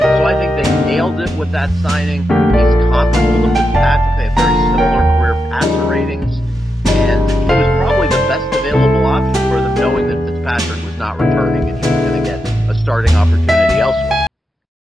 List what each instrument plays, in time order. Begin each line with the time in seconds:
0.01 upright bass C2, grand piano G4 A#4 D#5, brush sweep
0.63 upright bass F#2, grand piano D3 A#3 C4 D#4, snare, hi-hat pedal
1.26 upright bass F2, brush sweep, snare
1.68 kick
1.88 snare, hi-hat pedal
2.29 grand piano D3 A3 A#3 G4
2.50 upright bass A#1, grand piano F4 A4 D5, brush sweep
2.94 grand piano D5
3.13 grand piano D3 A3 A#3 F4 F5, snare, hi-hat pedal
3.46 grand piano F#5
3.55 grand piano G5, snare
3.74 upright bass F1, grand piano D5 F5 A5, brush sweep
4.37 grand piano D3 F3 A#3 F4 A#5, snare, hi-hat pedal
4.78 grand piano A#4 C#5 G5
4.98 upright bass D#2, brush sweep
5.61 grand piano C#3 F3 G3 D#4, snare, hi-hat pedal
6.22 upright bass A#1, brush sweep
6.85 upright bass G1, grand piano C#3 F3 G3 D#4, snare, hi-hat pedal
7.28 snare
7.47 upright bass F1, grand piano A4 C5 F5, brush sweep
7.90 grand piano D5
8.09 upright bass F#1, grand piano C5, snare, hi-hat pedal
8.52 grand piano C5, snare
8.71 upright bass C2, grand piano C4 E4 A4, brush sweep
9.34 grand piano G4, snare, hi-hat pedal
9.76 grand piano B3 D4 G#4, snare
9.96 upright bass E2, brush sweep
10.58 snare, hi-hat pedal
11.19 upright bass B1, grand piano D3 G#3 B3 E4, brush sweep
11.62 kick
11.82 upright bass B1, grand piano D3 G#3 B3 E4, snare, hi-hat pedal
12.24 snare
12.44 upright bass A1, brush sweep, snare
13.06 upright bass E2, snare, hi-hat pedal
13.48 grand piano E5, snare
13.69 upright bass C#2, brush sweep, snare
14.11 grand piano G#5